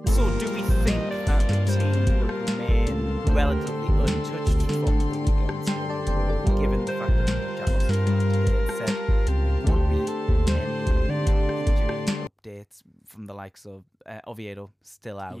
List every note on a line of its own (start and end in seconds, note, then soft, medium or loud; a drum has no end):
0.04 0.37 G1 loud
0.04 3.22 G3 medium
0.04 1.66 G3 medium
0.04 3.24 A#3 medium
0.04 3.22 F4 medium
0.04 3.23 G4 medium
0.04 0.46 A#4 medium
0.04 3.24 F5 medium
0.04 3.24 A5 medium
0.04 9.63 C6 medium
0.04 kick loud
0.04 closed hi-hat medium
0.04 crash medium
0.04 downlifter medium
0.09 3.24 A#3 medium
0.09 0.65 A#4 loud
0.09 3.25 C5 medium
0.28 0.67 F4 medium
0.47 0.86 A#4 medium
0.47 closed hi-hat medium
0.68 0.99 A#1 medium
0.68 1.07 F4 medium
0.68 0.90 C5 medium
0.68 kick medium
0.87 1.66 A#4 medium
0.87 1.09 D#5 loud
0.87 snare loud
0.87 closed hi-hat medium
1.08 1.47 F4 medium
1.08 1.70 D5 loud
1.27 1.43 G1 medium
1.27 2.87 C4 medium
1.27 kick medium
1.27 closed hi-hat medium
1.27 open hi-hat soft
1.40 closed hi-hat medium
1.48 2.09 G2 loud
1.48 1.87 F4 medium
1.48 snare medium
1.53 closed hi-hat medium
1.67 3.70 G3 medium
1.67 2.06 A#4 medium
1.67 2.24 C5 loud
1.67 closed hi-hat medium
1.80 closed hi-hat soft
1.89 2.27 F4 medium
1.93 closed hi-hat soft
2.07 2.47 A#4 medium
2.07 kick medium
2.07 closed hi-hat medium
2.23 2.32 A4 medium
2.28 2.67 F4 medium
2.28 2.69 A#4 medium
2.28 cross-stick medium
2.47 snare loud
2.47 closed hi-hat medium
2.68 3.07 F4 medium
2.68 3.30 A4 medium
2.68 kick medium
2.87 3.17 C#2 medium
2.87 4.46 C4 medium
2.87 closed hi-hat medium
3.08 3.35 F4 medium
3.24 3.57 D2 loud
3.24 6.02 D3 medium
3.24 4.86 D3 medium
3.24 6.03 A3 medium
3.24 6.44 A4 medium
3.24 3.66 A4 medium
3.24 6.44 D5 medium
3.24 6.44 G5 medium
3.24 kick loud
3.24 closed hi-hat medium
3.29 3.35 F4 soft
3.29 3.52 C5 loud
3.29 5.65 C5 medium
3.35 6.07 G4 medium
3.48 3.88 G4 medium
3.48 3.71 A#4 medium
3.67 4.07 A4 medium
3.67 5.28 A4 medium
3.67 closed hi-hat medium
3.88 4.19 D#2 loud
3.88 4.28 G4 medium
3.88 kick medium
4.07 4.87 A4 medium
4.07 snare loud
4.07 closed hi-hat medium
4.28 4.68 G4 medium
4.47 4.63 D2 loud
4.47 6.06 C4 medium
4.47 kick medium
4.47 closed hi-hat medium
4.47 open hi-hat soft
4.60 closed hi-hat medium
4.69 5.29 D3 loud
4.69 5.08 G4 medium
4.69 snare medium
4.73 closed hi-hat medium
4.87 7.70 D3 medium
4.87 5.26 A4 medium
4.87 kick medium
4.87 closed hi-hat medium
5.00 closed hi-hat soft
5.08 5.48 G4 medium
5.13 closed hi-hat soft
5.27 5.66 A4 medium
5.27 kick medium
5.27 closed hi-hat medium
5.48 5.88 G4 medium
5.48 cross-stick medium
5.67 6.47 A4 medium
5.67 5.88 G5 medium
5.67 5.88 C6 medium
5.67 snare loud
5.67 closed hi-hat medium
5.88 6.28 G4 medium
5.88 6.07 D5 medium
5.88 6.06 A5 medium
6.07 6.37 F#1 medium
6.07 6.90 C4 medium
6.07 6.28 D5 medium
6.07 6.28 G5 medium
6.07 closed hi-hat medium
6.28 6.68 G4 medium
6.28 6.67 A4 medium
6.28 6.67 D5 medium
6.44 6.77 G1 loud
6.44 9.61 G3 medium
6.44 8.06 G3 medium
6.44 9.62 F4 medium
6.44 9.63 G4 medium
6.44 9.64 A#4 medium
6.44 6.85 A#4 medium
6.44 9.64 F5 medium
6.44 12.27 A5 medium
6.44 kick loud
6.44 closed hi-hat medium
6.49 9.64 A#4 medium
6.49 9.65 C5 medium
6.68 7.07 F4 medium
6.87 7.25 A#4 medium
6.87 7.91 C5 loud
6.87 closed hi-hat medium
7.08 7.39 A#1 medium
7.08 7.47 F4 medium
7.08 kick medium
7.27 8.06 A#4 medium
7.27 snare loud
7.27 closed hi-hat medium
7.48 7.87 F4 medium
7.67 7.83 G1 loud
7.67 9.26 C4 medium
7.67 kick medium
7.67 closed hi-hat medium
7.67 open hi-hat medium
7.80 closed hi-hat medium
7.88 8.49 G2 loud
7.88 8.27 F4 medium
7.88 9.30 A#4 loud
7.88 snare medium
7.93 closed hi-hat medium
8.07 10.10 G3 medium
8.07 8.46 A#4 medium
8.07 closed hi-hat medium
8.20 closed hi-hat soft
8.28 8.67 F4 medium
8.33 closed hi-hat soft
8.47 8.86 A#4 medium
8.47 kick medium
8.47 closed hi-hat medium
8.68 9.07 F4 medium
8.68 cross-stick medium
8.87 9.67 A#4 medium
8.87 snare loud
8.87 closed hi-hat medium
9.08 9.47 F4 medium
9.08 kick medium
9.27 9.57 C#2 medium
9.27 10.86 C4 medium
9.27 9.68 G4 medium
9.27 closed hi-hat medium
9.48 9.75 F4 medium
9.64 9.97 D2 loud
9.64 12.27 D3 medium
9.64 11.26 D3 medium
9.64 12.27 A3 medium
9.64 12.27 G4 medium
9.64 10.07 A4 medium
9.64 12.27 D5 medium
9.64 12.27 C6 medium
9.64 kick loud
9.64 closed hi-hat medium
9.68 9.75 F#4 soft
9.68 10.10 G4 medium
9.68 12.27 C5 medium
9.76 12.27 G4 medium
9.88 10.28 G4 medium
10.07 10.46 A4 medium
10.07 10.50 A4 loud
10.07 closed hi-hat medium
10.28 10.59 D#2 loud
10.28 10.68 G4 medium
10.28 kick medium
10.47 11.27 A4 medium
10.47 11.11 C5 loud
10.47 snare loud
10.47 closed hi-hat medium
10.68 11.08 G4 medium
10.87 11.03 D2 loud
10.87 12.27 C4 medium
10.87 kick medium
10.87 closed hi-hat medium
11.08 11.69 D3 loud
11.08 11.48 G4 medium
11.08 11.28 D5 loud
11.27 12.27 D3 medium
11.27 11.66 A4 medium
11.27 12.27 D5 loud
11.27 kick medium
11.27 closed hi-hat medium
11.48 11.88 G4 medium
11.48 cross-stick medium
11.67 12.07 A4 medium
11.67 kick medium
11.67 closed hi-hat medium
11.88 12.27 G4 medium
11.88 cross-stick medium
12.07 12.27 A4 medium
12.07 snare loud
12.07 closed hi-hat medium